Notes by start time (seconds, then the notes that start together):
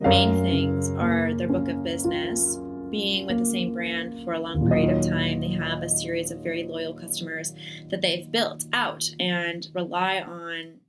0.04 F#2 A#4 C#5 F5
0.52 C#3
1.00 A#3
1.49 C#4
2.04 F4
3.29 A#3
4.54 D#2
4.61 A#2
4.67 F#3 D#5
4.74 D#4
4.81 F4
4.88 C#5